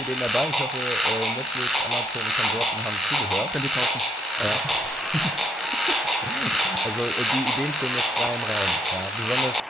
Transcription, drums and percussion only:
0, 0, Header, 1, 2, 480
1, 0, Start_track
1, 0, Tempo, 346821
1, 1, Time_signature, 4, 2, 24, 8
1, 13285, End_track
2, 0, Start_track
2, 0, Title_t, "Drums"
2, 5, Note_on_c, 9, 74, 61
2, 143, Note_off_c, 9, 74, 0
2, 486, Note_on_c, 9, 73, 70
2, 624, Note_off_c, 9, 73, 0
2, 727, Note_on_c, 9, 73, 70
2, 866, Note_off_c, 9, 73, 0
2, 965, Note_on_c, 9, 74, 71
2, 1104, Note_off_c, 9, 74, 0
2, 1446, Note_on_c, 9, 73, 70
2, 1584, Note_off_c, 9, 73, 0
2, 1684, Note_on_c, 9, 73, 63
2, 1822, Note_off_c, 9, 73, 0
2, 1921, Note_on_c, 9, 74, 69
2, 2059, Note_off_c, 9, 74, 0
2, 2404, Note_on_c, 9, 73, 67
2, 2543, Note_off_c, 9, 73, 0
2, 2647, Note_on_c, 9, 73, 64
2, 2785, Note_off_c, 9, 73, 0
2, 2888, Note_on_c, 9, 74, 70
2, 3027, Note_off_c, 9, 74, 0
2, 3368, Note_on_c, 9, 73, 66
2, 3506, Note_off_c, 9, 73, 0
2, 3610, Note_on_c, 9, 73, 69
2, 3749, Note_off_c, 9, 73, 0
2, 3852, Note_on_c, 9, 74, 59
2, 3990, Note_off_c, 9, 74, 0
2, 4332, Note_on_c, 9, 73, 70
2, 4470, Note_off_c, 9, 73, 0
2, 4572, Note_on_c, 9, 73, 65
2, 4711, Note_off_c, 9, 73, 0
2, 4815, Note_on_c, 9, 74, 68
2, 4953, Note_off_c, 9, 74, 0
2, 5290, Note_on_c, 9, 73, 63
2, 5428, Note_off_c, 9, 73, 0
2, 5531, Note_on_c, 9, 73, 63
2, 5669, Note_off_c, 9, 73, 0
2, 5770, Note_on_c, 9, 74, 65
2, 5908, Note_off_c, 9, 74, 0
2, 6245, Note_on_c, 9, 73, 65
2, 6384, Note_off_c, 9, 73, 0
2, 6491, Note_on_c, 9, 73, 69
2, 6629, Note_off_c, 9, 73, 0
2, 6727, Note_on_c, 9, 74, 67
2, 6865, Note_off_c, 9, 74, 0
2, 7205, Note_on_c, 9, 73, 58
2, 7343, Note_off_c, 9, 73, 0
2, 7442, Note_on_c, 9, 73, 69
2, 7580, Note_off_c, 9, 73, 0
2, 7681, Note_on_c, 9, 74, 67
2, 7819, Note_off_c, 9, 74, 0
2, 8162, Note_on_c, 9, 73, 67
2, 8300, Note_off_c, 9, 73, 0
2, 8400, Note_on_c, 9, 73, 68
2, 8539, Note_off_c, 9, 73, 0
2, 8645, Note_on_c, 9, 74, 65
2, 8784, Note_off_c, 9, 74, 0
2, 9127, Note_on_c, 9, 73, 67
2, 9265, Note_off_c, 9, 73, 0
2, 9370, Note_on_c, 9, 73, 63
2, 9508, Note_off_c, 9, 73, 0
2, 9609, Note_on_c, 9, 74, 65
2, 9747, Note_off_c, 9, 74, 0
2, 10090, Note_on_c, 9, 73, 66
2, 10228, Note_off_c, 9, 73, 0
2, 10328, Note_on_c, 9, 73, 68
2, 10466, Note_off_c, 9, 73, 0
2, 10572, Note_on_c, 9, 74, 61
2, 10710, Note_off_c, 9, 74, 0
2, 11050, Note_on_c, 9, 73, 68
2, 11189, Note_off_c, 9, 73, 0
2, 11291, Note_on_c, 9, 73, 66
2, 11430, Note_off_c, 9, 73, 0
2, 11533, Note_on_c, 9, 74, 70
2, 11672, Note_off_c, 9, 74, 0
2, 12009, Note_on_c, 9, 73, 68
2, 12147, Note_off_c, 9, 73, 0
2, 12248, Note_on_c, 9, 73, 65
2, 12386, Note_off_c, 9, 73, 0
2, 12490, Note_on_c, 9, 74, 74
2, 12629, Note_off_c, 9, 74, 0
2, 12966, Note_on_c, 9, 73, 71
2, 13105, Note_off_c, 9, 73, 0
2, 13208, Note_on_c, 9, 73, 73
2, 13285, Note_off_c, 9, 73, 0
2, 13285, End_track
0, 0, End_of_file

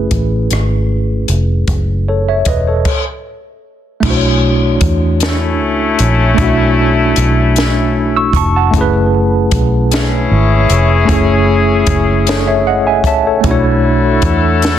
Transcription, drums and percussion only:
0, 0, Header, 1, 2, 480
1, 0, Start_track
1, 0, Key_signature, 2, "minor"
1, 0, Tempo, 784314
1, 1028, Time_signature, 6, 3, 24, 8
1, 9045, End_track
2, 0, Start_track
2, 0, Title_t, "Drums"
2, 67, Note_on_c, 9, 42, 66
2, 68, Note_on_c, 9, 36, 80
2, 128, Note_off_c, 9, 42, 0
2, 130, Note_off_c, 9, 36, 0
2, 309, Note_on_c, 9, 42, 62
2, 324, Note_on_c, 9, 37, 89
2, 370, Note_off_c, 9, 42, 0
2, 385, Note_off_c, 9, 37, 0
2, 784, Note_on_c, 9, 42, 69
2, 846, Note_off_c, 9, 42, 0
2, 1025, Note_on_c, 9, 42, 62
2, 1027, Note_on_c, 9, 36, 101
2, 1086, Note_off_c, 9, 42, 0
2, 1088, Note_off_c, 9, 36, 0
2, 1501, Note_on_c, 9, 42, 68
2, 1506, Note_on_c, 9, 36, 77
2, 1562, Note_off_c, 9, 42, 0
2, 1568, Note_off_c, 9, 36, 0
2, 1744, Note_on_c, 9, 49, 76
2, 1746, Note_on_c, 9, 36, 84
2, 1805, Note_off_c, 9, 49, 0
2, 1807, Note_off_c, 9, 36, 0
2, 2466, Note_on_c, 9, 36, 113
2, 2466, Note_on_c, 9, 49, 96
2, 2527, Note_off_c, 9, 36, 0
2, 2527, Note_off_c, 9, 49, 0
2, 2942, Note_on_c, 9, 42, 74
2, 2946, Note_on_c, 9, 36, 95
2, 3003, Note_off_c, 9, 42, 0
2, 3007, Note_off_c, 9, 36, 0
2, 3185, Note_on_c, 9, 42, 69
2, 3200, Note_on_c, 9, 38, 103
2, 3246, Note_off_c, 9, 42, 0
2, 3261, Note_off_c, 9, 38, 0
2, 3664, Note_on_c, 9, 42, 83
2, 3725, Note_off_c, 9, 42, 0
2, 3905, Note_on_c, 9, 42, 73
2, 3906, Note_on_c, 9, 36, 116
2, 3966, Note_off_c, 9, 42, 0
2, 3967, Note_off_c, 9, 36, 0
2, 4382, Note_on_c, 9, 42, 78
2, 4443, Note_off_c, 9, 42, 0
2, 4626, Note_on_c, 9, 42, 68
2, 4642, Note_on_c, 9, 38, 95
2, 4688, Note_off_c, 9, 42, 0
2, 4703, Note_off_c, 9, 38, 0
2, 5100, Note_on_c, 9, 36, 85
2, 5106, Note_on_c, 9, 42, 79
2, 5161, Note_off_c, 9, 36, 0
2, 5167, Note_off_c, 9, 42, 0
2, 5346, Note_on_c, 9, 36, 119
2, 5347, Note_on_c, 9, 42, 76
2, 5408, Note_off_c, 9, 36, 0
2, 5408, Note_off_c, 9, 42, 0
2, 5823, Note_on_c, 9, 42, 83
2, 5826, Note_on_c, 9, 36, 96
2, 5884, Note_off_c, 9, 42, 0
2, 5887, Note_off_c, 9, 36, 0
2, 6067, Note_on_c, 9, 42, 67
2, 6083, Note_on_c, 9, 38, 105
2, 6129, Note_off_c, 9, 42, 0
2, 6144, Note_off_c, 9, 38, 0
2, 6546, Note_on_c, 9, 42, 80
2, 6607, Note_off_c, 9, 42, 0
2, 6786, Note_on_c, 9, 36, 120
2, 6787, Note_on_c, 9, 42, 77
2, 6847, Note_off_c, 9, 36, 0
2, 6848, Note_off_c, 9, 42, 0
2, 7261, Note_on_c, 9, 42, 75
2, 7266, Note_on_c, 9, 36, 90
2, 7323, Note_off_c, 9, 42, 0
2, 7327, Note_off_c, 9, 36, 0
2, 7508, Note_on_c, 9, 42, 70
2, 7523, Note_on_c, 9, 38, 94
2, 7569, Note_off_c, 9, 42, 0
2, 7584, Note_off_c, 9, 38, 0
2, 7980, Note_on_c, 9, 36, 82
2, 7985, Note_on_c, 9, 42, 79
2, 8041, Note_off_c, 9, 36, 0
2, 8046, Note_off_c, 9, 42, 0
2, 8224, Note_on_c, 9, 42, 73
2, 8226, Note_on_c, 9, 36, 108
2, 8285, Note_off_c, 9, 42, 0
2, 8287, Note_off_c, 9, 36, 0
2, 8702, Note_on_c, 9, 42, 78
2, 8706, Note_on_c, 9, 36, 92
2, 8763, Note_off_c, 9, 42, 0
2, 8767, Note_off_c, 9, 36, 0
2, 8949, Note_on_c, 9, 42, 68
2, 8964, Note_on_c, 9, 38, 106
2, 9010, Note_off_c, 9, 42, 0
2, 9026, Note_off_c, 9, 38, 0
2, 9045, End_track
0, 0, End_of_file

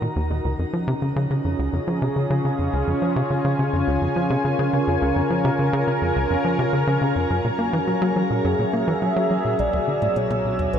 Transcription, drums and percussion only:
0, 0, Header, 1, 3, 480
1, 0, Start_track
1, 0, Tempo, 571429
1, 376, Time_signature, 4, 2, 24, 8
1, 9060, End_track
2, 0, Start_track
2, 0, Title_t, "Percussion blips"
2, 8176, Note_on_c, 9, 77, 76
2, 8260, Note_off_c, 9, 77, 0
2, 8417, Note_on_c, 9, 77, 43
2, 8501, Note_off_c, 9, 77, 0
2, 8657, Note_on_c, 9, 77, 79
2, 8741, Note_off_c, 9, 77, 0
2, 8897, Note_on_c, 9, 77, 73
2, 8981, Note_off_c, 9, 77, 0
2, 9060, End_track
3, 0, Start_track
3, 0, Title_t, "Drums"
3, 8056, Note_on_c, 9, 42, 59
3, 8140, Note_off_c, 9, 42, 0
3, 8417, Note_on_c, 9, 42, 48
3, 8501, Note_off_c, 9, 42, 0
3, 8537, Note_on_c, 9, 42, 63
3, 8621, Note_off_c, 9, 42, 0
3, 8657, Note_on_c, 9, 42, 35
3, 8741, Note_off_c, 9, 42, 0
3, 8897, Note_on_c, 9, 42, 46
3, 8981, Note_off_c, 9, 42, 0
3, 9017, Note_on_c, 9, 42, 62
3, 9060, Note_off_c, 9, 42, 0
3, 9060, End_track
0, 0, End_of_file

